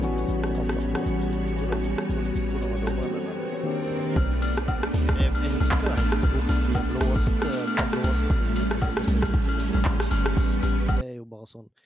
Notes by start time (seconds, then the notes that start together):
Already playing: B3
0.01 A1 E3 G3 B3 C#4 F#4 C#5, shaker
0.18 shaker
0.28 A1, shaker
0.43 cross-stick, shaker
0.54 shaker
0.69 cross-stick, shaker
0.80 shaker
0.93 E3 G3 B3 C#4 F#4, cross-stick, shaker
1.06 A1, shaker
1.21 shaker
1.32 shaker
1.47 shaker
1.58 shaker
1.72 cross-stick, shaker
1.84 shaker
1.98 cross-stick
2.09 A1, swell, shaker
2.25 shaker
2.35 A1, shaker
2.50 shaker
2.62 shaker
2.76 shaker
2.87 cross-stick, shaker
3.02 shaker
3.13 A4
3.28 G4
3.39 B4
3.54 C#5
3.63 D#3 A#3 C4 D4 G4 A#4 D5
4.16 B1 A3 B3 D4, kick, high agogo, shaker
4.31 shaker
4.42 open hi-hat, high agogo, shaker
4.57 cross-stick, shaker
4.68 kick, high agogo, low woodblock, shaker
4.83 cross-stick, shaker
4.94 D2, open hi-hat, shaker
5.09 kick, cross-stick, high agogo, shaker
5.20 B1, kick, shaker
5.35 high agogo, shaker
5.46 open hi-hat, shaker
5.60 B1, high agogo, shaker
5.71 B1, kick, clap, shaker
5.86 cross-stick, shaker
5.97 A1, open hi-hat, high agogo, shaker
6.12 cross-stick
6.23 B1, kick, high agogo, shaker
6.38 shaker
6.49 B1, open hi-hat, high agogo, shaker
6.64 shaker
6.75 kick, high agogo, low woodblock, shaker
6.90 shaker
7.01 A1, cross-stick, open hi-hat, shaker
7.16 kick, high agogo, shaker
7.27 kick, shaker
7.42 cross-stick, high agogo, shaker
7.53 open hi-hat, shaker
7.67 high agogo, shaker
7.78 kick, clap, shaker
7.93 cross-stick, shaker
8.04 B1, open hi-hat, high agogo, shaker
8.30 A1 G3 C#4, kick, high agogo, shaker
8.45 shaker
8.56 open hi-hat, high agogo, shaker
8.71 cross-stick, shaker
8.82 kick, high agogo, low woodblock, shaker
8.97 cross-stick, shaker
9.08 B1, open hi-hat, shaker
9.22 kick, cross-stick, high agogo, shaker
9.34 A1, kick, shaker
9.48 high agogo, shaker
9.59 open hi-hat, shaker
9.74 A1, high agogo, shaker
9.85 A1, kick, clap, shaker
10.00 cross-stick, shaker
10.11 G1, open hi-hat, high agogo, shaker
10.26 cross-stick
10.37 A1 B3, kick, high agogo, shaker
10.52 shaker
10.63 A1, open hi-hat, high agogo, shaker
10.78 shaker
10.89 kick, high agogo, low woodblock, shaker